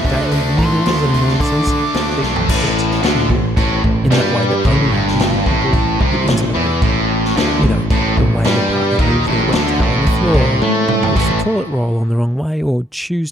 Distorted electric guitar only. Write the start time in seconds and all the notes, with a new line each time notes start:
0.05 D3 A3 D4
0.32 D3 A3 D4
0.86 D3 A3 D4
1.13 D3 A3 D4
1.41 D3 A3 D4
1.95 D3 A3 D4
2.22 D3 A3 D4
2.50 A2
3.02 D3
3.31 A2
3.57 A2
3.84 A2
4.11 G3
4.65 A2
4.92 G2
5.47 A2
6.01 C3
6.29 A2
6.54 E3
6.83 A2
7.37 D3
7.64 A2
7.92 A2
8.19 A2
8.45 G3
9.01 D#3
9.27 A2
9.55 D3
9.81 A2
10.35 C3
10.63 A3
11.16 A2 E3 A3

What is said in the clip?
daily niggles and annoyances that get to you in that way that only happens with people you're intimate with. You know, the way your partner leaves their wet towel on the floor or puts the toilet roll on the wrong way or chews